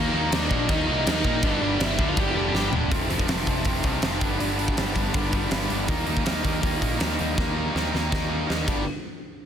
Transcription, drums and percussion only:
0.32 snare, crash
0.51 kick
0.69 kick, crash
1.07 snare, crash
1.24 kick
1.43 kick, crash
1.80 snare, crash
1.99 kick
2.17 kick, crash
2.55 snare
2.73 floor tom
2.92 kick, open hi-hat
3.10 open hi-hat
3.19 kick
3.28 snare, open hi-hat
3.47 kick, open hi-hat
3.65 kick, open hi-hat
3.83 kick, open hi-hat
4.02 snare, open hi-hat
4.21 kick, open hi-hat
4.40 open hi-hat
4.59 open hi-hat
4.68 kick
4.77 snare, open hi-hat
4.95 kick, open hi-hat
5.14 kick, open hi-hat
5.33 kick, open hi-hat
5.51 snare, open hi-hat
5.70 open hi-hat
5.88 kick, open hi-hat
6.07 open hi-hat
6.17 kick
6.26 snare, open hi-hat
6.44 kick, open hi-hat
6.63 kick, open hi-hat
6.82 kick, open hi-hat
7.00 snare, open hi-hat
7.19 open hi-hat
7.38 kick, snare
7.76 snare
7.95 snare
8.12 kick, snare
8.50 snare
8.68 kick, crash

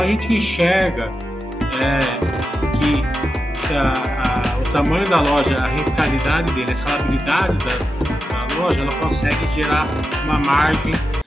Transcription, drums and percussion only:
0.19 closed hi-hat
0.30 closed hi-hat
0.33 closed hi-hat
0.37 closed hi-hat
0.39 closed hi-hat
0.43 closed hi-hat
0.46 closed hi-hat
0.71 closed hi-hat
0.80 closed hi-hat
1.00 closed hi-hat
1.21 closed hi-hat
1.41 closed hi-hat
1.52 closed hi-hat
1.61 closed hi-hat
1.73 struck metal
1.81 kick
1.93 closed hi-hat
2.02 clap, closed hi-hat, struck metal
2.22 kick
2.26 kick
2.29 kick
2.33 kick, closed hi-hat
2.35 kick
2.39 kick, closed hi-hat, struck metal
2.54 kick
2.74 closed hi-hat, mid tom
2.83 clap, closed hi-hat, struck metal
2.94 kick
3.14 closed hi-hat, struck metal
3.23 closed hi-hat
3.35 kick
3.55 closed hi-hat, struck metal
3.57 struck metal
3.59 struck metal
3.62 kick, clap, closed hi-hat, struck metal
3.95 closed hi-hat, struck metal
4.04 kick, closed hi-hat
4.25 struck metal
4.36 closed hi-hat
4.45 kick, clap, closed hi-hat
4.65 struck metal
4.71 closed hi-hat
4.76 kick
4.85 closed hi-hat
5.06 struck metal
5.17 kick, closed hi-hat
5.26 clap, closed hi-hat
5.37 struck metal
5.58 kick, closed hi-hat
5.78 struck metal
5.87 kick
5.98 closed hi-hat, mid tom
6.00 clap, mid tom
6.03 mid tom
6.05 closed hi-hat, mid tom
6.18 struck metal
6.21 struck metal
6.24 kick, struck metal
6.39 closed hi-hat
6.48 closed hi-hat, struck metal
6.68 kick
6.79 closed hi-hat
6.88 clap, closed hi-hat, struck metal
6.99 kick
7.20 closed hi-hat
7.29 closed hi-hat, struck metal
7.40 kick
7.60 closed hi-hat, struck metal
7.69 clap, closed hi-hat
7.81 kick
8.01 closed hi-hat
8.05 struck metal
8.10 closed hi-hat
8.21 struck metal
8.30 kick
8.41 closed hi-hat
8.50 clap, closed hi-hat, struck metal
8.71 kick
8.82 closed hi-hat
8.91 closed hi-hat, struck metal
9.02 kick
9.22 closed hi-hat, mid tom
9.31 clap, closed hi-hat, struck metal
9.43 kick
9.63 closed hi-hat, struck metal
9.72 closed hi-hat
9.83 kick
9.85 kick
9.89 kick
9.92 kick
9.96 kick
9.99 kick
10.04 closed hi-hat, struck metal
10.12 kick, clap, closed hi-hat
10.44 closed hi-hat, struck metal
10.53 kick, closed hi-hat
10.59 kick
10.64 kick
10.69 kick
10.73 struck metal
10.85 closed hi-hat
10.94 kick, clap, closed hi-hat
11.14 struck metal

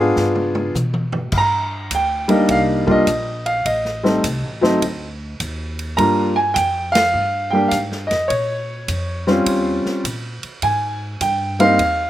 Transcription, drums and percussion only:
0.16 snare
0.35 mid tom
0.55 mid tom
0.75 hi-hat pedal, high tom
0.94 high tom
1.12 floor tom
1.32 kick, crash
1.91 kick, hi-hat pedal, ride
2.29 ride
2.49 kick, ride
2.88 kick
3.07 kick, hi-hat pedal, ride
3.46 ride
3.65 kick, ride
3.85 snare
4.05 snare
4.24 kick, hi-hat pedal, ride
4.64 snare
4.82 kick, ride
5.40 kick, hi-hat pedal, ride
5.79 ride
5.98 kick, ride
6.56 kick, hi-hat pedal, ride
6.95 snare, ride
7.71 kick, hi-hat pedal, ride
7.92 snare
8.11 snare, ride
8.30 kick, ride
8.88 kick, hi-hat pedal, ride
9.27 snare
9.46 kick, ride
9.85 snare
10.05 kick, hi-hat pedal, ride
10.43 ride
10.62 kick, ride
11.21 kick, hi-hat pedal, ride
11.60 ride
11.79 kick, ride

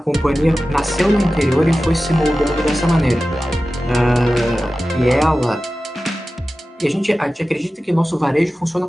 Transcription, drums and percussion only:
0.14 kick, closed hi-hat
0.36 closed hi-hat
0.57 closed hi-hat
0.78 closed hi-hat
0.99 snare, closed hi-hat
1.20 closed hi-hat
1.41 closed hi-hat
1.52 closed hi-hat
1.73 closed hi-hat
1.83 kick, closed hi-hat
2.05 closed hi-hat
2.26 closed hi-hat
2.47 closed hi-hat
2.57 snare
2.68 snare, closed hi-hat
2.89 closed hi-hat
3.00 kick
3.10 closed hi-hat
3.21 closed hi-hat
3.42 closed hi-hat
3.52 kick, closed hi-hat
3.74 closed hi-hat
3.95 closed hi-hat
4.16 closed hi-hat
4.37 snare, closed hi-hat
4.58 closed hi-hat
4.79 closed hi-hat
4.90 closed hi-hat
5.11 closed hi-hat
5.22 kick, closed hi-hat
5.43 closed hi-hat
5.64 closed hi-hat
5.85 closed hi-hat
5.96 snare
6.06 snare, closed hi-hat
6.27 closed hi-hat
6.38 kick
6.48 closed hi-hat
6.59 closed hi-hat
6.80 closed hi-hat

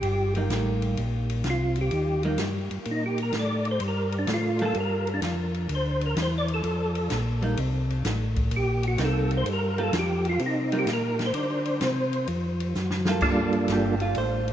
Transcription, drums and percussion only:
0.03 ride
0.35 ride
0.50 snare, hi-hat pedal, ride
0.82 ride
0.97 ride
1.29 ride
1.44 snare, hi-hat pedal, ride
1.75 ride
1.91 ride
2.23 ride
2.38 snare, hi-hat pedal, ride
2.71 ride
2.85 ride
3.18 ride
3.32 snare, hi-hat pedal, ride
3.65 ride
3.80 ride
4.12 ride
4.27 snare, hi-hat pedal, ride
4.59 ride
4.74 ride
5.07 ride
5.22 snare, hi-hat pedal, ride
5.54 ride
5.69 ride
6.01 ride
6.16 snare, hi-hat pedal, ride
6.48 ride
6.63 ride
6.95 ride
7.10 snare, hi-hat pedal, ride
7.42 ride
7.57 ride
7.90 ride
8.05 snare, hi-hat pedal, ride
8.36 kick, ride
8.51 ride
8.83 ride
8.98 snare, hi-hat pedal, ride
9.31 ride
9.46 ride
9.78 ride
9.93 snare, hi-hat pedal, ride
10.25 ride
10.39 ride
10.72 ride
10.87 snare, hi-hat pedal, ride
11.19 snare, ride
11.34 ride
11.65 ride
11.81 snare, hi-hat pedal, ride
12.13 ride
12.27 ride
12.60 ride
12.75 snare, hi-hat pedal
12.90 snare
13.05 snare
13.21 kick, crash
13.53 ride
13.68 snare, hi-hat pedal, ride
14.00 ride
14.15 ride
14.48 ride

